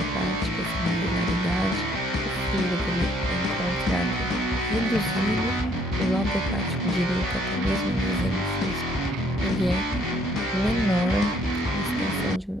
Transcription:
Already playing: D3
0.00 C2 A3 D4
0.20 G#1 D3 A3 D4
0.42 A1 A2 E3 A3, kick, snare, crash
0.62 A1 A2 E3
0.66 A3
0.75 kick
0.84 A1 A2 E3 A3, snare, crash
1.06 A1 A2 E3 A3, kick
1.27 A1 A2 E3 A3, kick, snare, crash
1.50 A1 A2 E3 A3, kick
1.70 D2 A2 E3, snare, crash
1.74 A3
1.93 C2 C3 G3 C4
2.13 C2 C3 G3 C4, kick, snare, crash
2.35 C2 C3 G3 C4
2.47 kick
2.58 C2 C3 G3 C4, snare, crash
2.79 A2 C3 G3 C4, kick
3.00 C2 C3 G3 C4, kick, snare, crash
3.22 C2 C3 G3 C4, kick
3.43 A1 C3 G3, snare, crash
3.47 C4
3.66 C2 C3 G3 C4
3.87 B1 B2 F#3 B3, kick, snare, crash
4.09 B1 B2 F#3 B3
4.20 kick
4.30 B1 B2 F#3 B3, snare, crash
4.51 B1 B2 F#3, kick
4.56 B3
4.73 B1 B2 F#3, kick, snare
4.77 B3
4.84 snare
4.94 B1 B2 F#3 B3, high tom
5.06 high tom
5.15 E2 B2 F#3 B3, mid tom
5.28 mid tom
5.36 B1 B2 F#3 B3, floor tom
5.49 floor tom
5.59 kick, crash
5.68 E1
5.72 E2 B2
5.92 E1 E2 B2, kick
6.01 E1 E2 B2, snare, crash
6.12 E1 E2 B2
6.24 D2 D3 A3 D4, kick
6.46 E1 E2 B2, kick, crash
6.57 E1 E2 B2
6.69 E1 E2 B2
6.80 E1 E2 B2
6.89 C2 C3 G3 C4, snare, crash
7.21 B1 B2 F#3 B3, kick
7.32 kick, crash
7.55 muted distorted electric guitar stroke, muted picked electric bass stroke
7.65 D2 D3 A3 D4, kick
7.75 snare, crash
7.88 E1 E2 B2
7.97 E1 E2 B2 E3, kick
8.18 E1 E2 B2, kick, crash
8.30 G1 G2 D3 G3
8.62 E1 E2 B2, snare, crash
8.66 E3
8.95 F#1 F#2 C#3, kick
9.05 kick, crash
9.17 E1 E2 B2
9.37 E1 E2 B2, kick
9.48 E1 E2 B2, snare, crash
9.59 E1 E2 B2
9.70 D2 D3 A3 D4, kick
9.91 E1 E2 B2, kick, crash
10.00 E1 E2 B2
10.12 E1 E2 B2
10.23 E1 E2 B2
10.35 C2 C3 G3 C4, snare, crash
10.67 B1 B2 F#3 B3, kick
10.79 kick, crash
11.00 muted distorted electric guitar stroke, muted picked electric bass stroke
11.10 D2 D3 A3 D4, kick
11.22 snare, crash
11.32 E1 E2 B2
11.43 E1 E2 B2 E3, kick
11.65 G1 G2 D3 G3, kick, crash
11.85 E1 E2 B2
11.95 D2 D3 A3
12.07 F#1 F#2 C#3 F#3, snare
12.19 snare
12.28 E1 E2 B2, snare

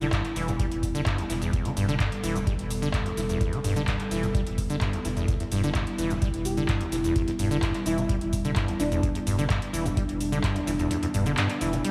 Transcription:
Already playing: G3 B3 E4
0.01 D3, closed hi-hat, cabasa
0.12 G2, kick, clap, closed hi-hat, cabasa
0.24 clap, closed hi-hat
0.36 E1 E3, open hi-hat, cabasa
0.48 E1, closed hi-hat, cabasa
0.59 G3, kick, closed hi-hat, cabasa
0.72 E1, closed hi-hat
0.83 E1, kick, open hi-hat, cabasa
0.95 D3, closed hi-hat, cabasa
1.06 G2, kick, clap, closed hi-hat, cabasa
1.18 D2, closed hi-hat
1.30 E1 E3, open hi-hat, cabasa
1.42 E2, closed hi-hat, cabasa
1.53 E2 A4, kick, closed hi-hat, cabasa
1.65 E3, closed hi-hat
1.77 E1 G2, open hi-hat, cabasa
1.88 D3, closed hi-hat, cabasa
2.00 G2, kick, clap, closed hi-hat, cabasa
2.12 closed hi-hat
2.23 E1 E3, open hi-hat, cabasa
2.35 E1, closed hi-hat, cabasa
2.47 G3, kick, closed hi-hat, cabasa
2.59 E1, closed hi-hat
2.70 E1, open hi-hat, cabasa
2.82 D3, closed hi-hat, cabasa
2.94 G2, kick, clap, closed hi-hat, cabasa
3.06 D2, closed hi-hat
3.17 E1 E3, open hi-hat, cabasa
3.29 E2, closed hi-hat, cabasa
3.41 E2, kick, closed hi-hat, cabasa
3.53 E3, closed hi-hat
3.64 E1 G2, open hi-hat, cabasa
3.76 D3, closed hi-hat, cabasa
3.87 G2, kick, clap, closed hi-hat, cabasa
3.99 clap, closed hi-hat
4.11 E1 E3, open hi-hat, cabasa
4.23 E1, closed hi-hat, cabasa
4.34 G3, kick, closed hi-hat, cabasa
4.47 E1, closed hi-hat
4.58 E1, kick, open hi-hat, cabasa
4.70 D3, closed hi-hat, cabasa
4.81 G2, kick, clap, closed hi-hat, cabasa
4.93 D2, closed hi-hat
5.05 E1 E3, open hi-hat, cabasa
5.17 E2, closed hi-hat, cabasa
5.28 E2 E4, kick, closed hi-hat, cabasa
5.40 E2, closed hi-hat
5.52 E1 G2, open hi-hat, cabasa
5.64 D3, closed hi-hat, cabasa
5.75 G2, kick, clap, closed hi-hat, cabasa
5.87 closed hi-hat
5.98 E1 E3, open hi-hat, cabasa
6.10 E1, closed hi-hat, cabasa
6.22 G3, kick, closed hi-hat, cabasa
6.34 E1, closed hi-hat
6.45 E1 G4, open hi-hat, cabasa
6.57 D3, closed hi-hat, cabasa
6.68 G2, kick, clap, closed hi-hat, cabasa
6.81 D2, closed hi-hat
6.92 E1 E3, open hi-hat, cabasa
7.04 E2, closed hi-hat, cabasa
7.16 E2, kick, closed hi-hat, cabasa
7.28 E2, closed hi-hat
7.39 E1 G2, open hi-hat, cabasa
7.51 D3, closed hi-hat, cabasa
7.62 G2, kick, clap, closed hi-hat, cabasa
7.74 clap, closed hi-hat
7.86 E1 E3 E4, open hi-hat, cabasa
7.98 E1, closed hi-hat, cabasa
8.09 G3, kick, closed hi-hat, cabasa
8.21 E1, closed hi-hat
8.33 E1, kick, open hi-hat, cabasa
8.45 D3, closed hi-hat, cabasa
8.56 G2, kick, clap, closed hi-hat, cabasa
8.68 D2, closed hi-hat
8.80 E1 E3 D4, open hi-hat, cabasa
8.92 E2 D4, closed hi-hat, cabasa
9.03 D4, kick, closed hi-hat, cabasa
9.15 E2, closed hi-hat
9.26 E1 G2, open hi-hat, cabasa
9.38 D3, closed hi-hat, cabasa
9.50 G2, kick, clap, closed hi-hat, cabasa
9.62 closed hi-hat
9.73 E1 E3, open hi-hat, cabasa
9.85 E1, closed hi-hat, cabasa
9.97 G3, kick, closed hi-hat, cabasa
10.09 E1, closed hi-hat
10.20 E1, open hi-hat, cabasa
10.32 D3, closed hi-hat, cabasa
10.44 G2, kick, clap, closed hi-hat, cabasa
10.56 D2, closed hi-hat
10.67 E1 E3, open hi-hat, cabasa
10.79 E2, closed hi-hat, cabasa
10.91 E2, closed hi-hat, cabasa
11.02 E2, closed hi-hat
11.14 E1 G2, open hi-hat, cabasa
11.26 D3, closed hi-hat, cabasa
11.37 G2, clap, closed hi-hat, cabasa
11.49 clap, closed hi-hat
11.61 E1 E3, open hi-hat, cabasa
11.73 E1, closed hi-hat, cabasa
11.85 G3, closed hi-hat, cabasa

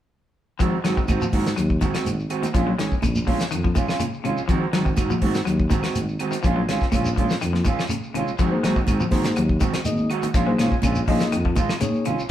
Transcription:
0.59 G#1 D#3 F3 G#3 C4 F#4, kick, closed hi-hat, shekere
0.84 G#1 D#3 F#3 G#3 C4 F#4, snare, closed hi-hat, claves
0.97 D#3, kick, shekere
1.08 G#2 D#3 C4 F#4, muted clean electric guitar stroke, kick, closed hi-hat, high conga, claves, shekere
1.22 F3, high conga, shekere
1.32 G#2 D#3 G#3 C4 F#4, kick, open hi-hat, high conga
1.46 snare, closed hi-hat, shekere
1.56 D#2 F#3, closed hi-hat, claves, shekere
1.70 kick
1.81 D#3 G#3 C4 F#4, kick, closed hi-hat, high conga, shekere
1.94 G#1 G#3 C4 F#4, snare, closed hi-hat, claves, shekere
2.05 G#1, closed hi-hat, high conga, shekere
2.20 shekere
2.30 D#3 G#3 C4 F#4, closed hi-hat, claves, shekere
2.42 D#3, closed hi-hat, high conga, shekere
2.54 A#1 F3 G#3 C#4 F4, kick, closed hi-hat, shekere
2.67 F#3
2.78 G#1 D#3 G#3 C#4, snare, closed hi-hat, claves
2.92 A#1, kick, shekere
3.02 A#1 C#3, kick, closed hi-hat, high conga, claves, shekere
3.16 high conga, shekere
3.27 A#1 F3 G#3 C#4 F4, kick, open hi-hat, high conga
3.40 A#1, snare, closed hi-hat, shekere
3.51 F2 D#3, closed hi-hat, claves, shekere
3.64 F3, kick, high conga
3.75 D#3 G#3 C#4 F4, kick, closed hi-hat, high conga, shekere
3.88 C#4 F4, snare, claves, shekere
3.99 C#3, closed hi-hat, high conga, shekere
4.13 shekere
4.24 G#1 C3 G#3 C#4 F4, closed hi-hat, claves, shekere
4.37 A#1, shekere
4.48 G#1 D#3 F3 G#3 C4 F#4, kick, closed hi-hat, shekere
4.72 G#1 D#3 F#3 C4 F#4, snare, closed hi-hat, claves
4.85 D#3, kick, shekere
4.97 G#2 D#3 G#3 F#4, muted clean electric guitar stroke, kick, closed hi-hat, high conga, claves, shekere
5.10 F3, high conga, shekere
5.21 G#2 D#3 C4 F#4, kick, open hi-hat, high conga
5.35 snare, closed hi-hat, shekere
5.45 D#2 F#3, closed hi-hat, claves, shekere
5.60 kick
5.70 D#3 G#3 C4 F#4, kick, closed hi-hat, high conga, shekere
5.83 G#1 G#3 C4 F#4, snare, closed hi-hat, claves, shekere
5.95 G#1, closed hi-hat, high conga, shekere
6.08 shekere
6.19 D#3 G#3 C4 F#4, closed hi-hat, claves, shekere
6.31 D#3, closed hi-hat, shekere
6.43 A#1 F3 G#3 C#4 F4, kick, closed hi-hat, shekere
6.56 F#3
6.68 G#1 G#3 C#4 F4, snare, closed hi-hat, claves
6.80 A#1, kick, snare, shekere
6.92 A#1 C#3 G#3 C#4 F4, kick, closed hi-hat, high conga, claves, shekere
7.05 shekere
7.16 A#1 F3 G#3 C#4 F4, kick, closed hi-hat, high conga
7.30 A#1, snare, closed hi-hat, shekere
7.41 F2 D#3, closed hi-hat, claves, shekere
7.53 F3, snare, high conga
7.64 D#3 G#3 C#4 F4, kick, closed hi-hat, high conga, shekere
7.78 snare, claves, shekere
7.89 C#3, closed hi-hat, high conga, shekere
8.03 shekere
8.14 G#1 C3 G#3 C#4 F4, closed hi-hat, claves, shekere
8.27 A#1, shekere
8.39 G#1 D#3 F3 G#3 C4 F#4, kick, closed hi-hat, shekere
8.52 A#3 D#4 G#4 C5
8.63 G#1 D#3 F#3 G#3 C4 F#4, snare, closed hi-hat, claves
8.76 D#3, kick, shekere
8.87 G#2 D#3 G#3 C4 F#4, kick, closed hi-hat, high conga, claves, shekere
8.99 F3, high conga, shekere
9.11 G#2 D#3 G#3 A#3 C4 D#4 F#4 G#4 C5, kick, snare, open hi-hat, high conga
9.24 snare, closed hi-hat, shekere
9.36 D#2 F#3, closed hi-hat, claves, shekere
9.49 kick
9.60 D#3 G#3 C4 F#4, kick, closed hi-hat, high conga, shekere
9.73 G#1, snare, closed hi-hat, claves, shekere
9.85 G#1 A#3 D#4 G#4 D#5, closed hi-hat, high conga, shekere
9.97 high conga, shekere
10.10 D#3 G#3 F#4, closed hi-hat, claves, shekere
10.22 D#3, closed hi-hat, high conga, shekere
10.34 A#1 F3 G#3 C#4 F4, kick, snare, closed hi-hat, shekere
10.46 F#3 A#3 D#4 G#4 C5
10.58 G#1 A#2 G#3 C#4 F4, snare, closed hi-hat, claves
10.72 A#1, kick, shekere
10.82 A#1 C#3 G#3 C#4 F4, kick, closed hi-hat, high conga, claves, shekere
10.95 shekere
11.07 A#1 F3 G#3 A#3 C#4 D#4 F4 G#4 D#5, kick, open hi-hat, high conga
11.20 A#1, snare, closed hi-hat, shekere
11.32 F2 D#3, closed hi-hat, claves, shekere
11.45 F3, kick
11.56 D#3 G#3 F4, muted clean electric guitar stroke, kick, closed hi-hat, high conga, shekere
11.69 snare, claves, shekere
11.81 C#3 A#3 D#4 G#4 C#5, closed hi-hat, high conga, shekere
11.95 shekere
12.05 G#1 C3 C#4 F4, closed hi-hat, claves, shekere
12.19 A#1, shekere

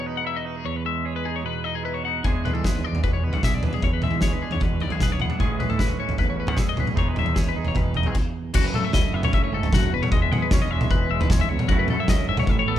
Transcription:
Already playing: E2 B2 G#3 G#4
0.06 D#4 B4
0.17 F#5
0.25 E4 E5
0.35 F#4 D#5
0.45 D#4 B4
0.56 G#4
0.65 E2 C#5
0.76 B4
0.85 G#3 E5
1.05 G#4 C#5
1.16 B4
1.25 D#4 G#4
1.36 C#5
1.44 B2 B4
1.64 D#4 D#5
1.75 G#4
1.84 E4 B4
1.94 F#4 C#5
2.05 D#4 F#5
2.24 E2 E3 G#3 D4 G#4, kick, floor tom
2.44 G#3 B4, floor tom, mid tom
2.53 E3 A4, floor tom
2.64 G#4 B4, kick, snare
2.75 floor tom
2.84 D4 D5
2.92 E2, floor tom
3.03 E2 B2 B4, kick, floor tom
3.13 C#5
3.24 B3 B4
3.33 B1 D4 F#5, floor tom
3.43 B1 G#4 E5, kick, snare, mid tom
3.54 D5
3.63 E2 D4 B4, floor tom, mid tom
3.73 G#4, mid tom
3.82 E2 C#5, kick, floor tom
3.94 B4
4.02 G#3 E5, floor tom, mid tom
4.11 E3, floor tom
4.21 G#4 C#5, kick, snare
4.31 B4, floor tom
4.42 D4 G#4
4.51 E2 C#5, floor tom
4.60 E2 B2 B4, kick, floor tom
4.80 B3 D5, floor tom
4.90 B1 D4 G#4, floor tom
5.00 B1 G#4 B4, kick, snare, mid tom
5.10 C#5, floor tom
5.19 E2 B3 F#5, floor tom, mid tom
5.30 D4, mid tom
5.39 A1 A2 E3 G#3 C#4 G#4, kick, floor tom
5.58 G#3 B4, floor tom, mid tom
5.69 A2 A4, floor tom
5.77 E4 B4, kick, snare
5.88 F#4, floor tom
5.99 C#4 C#5
6.08 A1, floor tom
6.18 A1 E2 B4, kick, floor tom
6.30 C#5
6.37 C#4 B4
6.47 E2 F#5, floor tom
6.56 E2 G#4 E5, kick, snare, mid tom
6.69 D#5
6.76 F#1 C#4 B4, floor tom, mid tom
6.87 G#4, mid tom
6.94 E1 E2 E3 G#3 D#4 G#4, kick, floor tom
6.99 C#5
7.09 B4
7.15 G#3 E5, floor tom, mid tom
7.26 E2, floor tom
7.34 G#4 C#5, kick, snare
7.45 B4, floor tom
7.56 D#4 G#4
7.65 E1 C#5, floor tom
7.75 E1 B2 B4, kick, floor tom
7.94 D#4 D#5, floor tom
8.03 B1 G#4, floor tom
8.15 kick, crash
8.54 F#1 F#2 F#4, kick, floor tom, crash
8.64 B4
8.74 F#2 A3 A4, mid tom
8.85 E5
8.93 C#2 E4 D#5, kick, snare, floor tom
9.12 F#1 B3 E5
9.23 C#4 C#5, floor tom, mid tom
9.33 F#1 A3 E5, kick
9.44 C#5
9.52 F#1 G#2 A4
9.63 floor tom
9.72 F#1 F#2 F#4, kick, snare, mid tom
9.83 floor tom
9.91 E1 E2 B4
10.02 C#5, mid tom
10.11 E1 G#3 D#5, kick, floor tom
10.22 E5
10.30 E2 G#4 F#5, mid tom
10.42 B4
10.51 B1 C#4 C#5, kick, snare, floor tom
10.62 D#5
10.69 E1 G#3 E5
10.81 floor tom, mid tom
10.90 E1 E3 B4, kick
11.10 E1 G#3 E5
11.21 B4, floor tom
11.30 E1 E3 C#5, kick, snare, mid tom
11.40 E5, floor tom
11.49 C#2 E2 C#5
11.59 mid tom
11.68 F#1 F#2 F#3 A3 C#4 F#4, kick, floor tom
11.72 E4
11.79 B4
11.88 F#2 A3 A4, mid tom
12.00 E5
12.08 C#2 F#2 D#5, kick, snare, floor tom
12.27 F#1 G#2 E5
12.37 C#5, floor tom, mid tom
12.47 A1 A2 E5, kick
12.59 C#5
12.66 A1 B3 A4

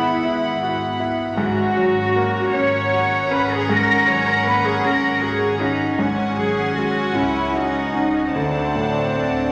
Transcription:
Already playing: G#1 G#2 G#3 B3 E4 F#5 B5
0.25 E4
0.63 F#4
1.00 E4
1.37 G#1 G#2 C#4 F#4 F#5 A#5
1.76 F#3
2.16 A#3
2.54 C#4 C#5
2.93 F#4
3.31 C#4 B4
3.52 G#4
3.69 G#2 A#4
4.07 F#3 C#5
4.28 A#4
4.47 A#3 B4
4.66 G#4
4.84 C#4 A#4
5.22 F#4 G#4
5.60 C#4 D#4
5.99 G#1 G#2 C#4 F#5 G#5
6.38 F#3 G#4
6.77 G#3 F#4
7.16 C#2 C#4 E4
7.56 D#4 F#4
7.95 C#4
8.34 D2 C4 D4 F#5 A5
8.75 A2
9.17 A3

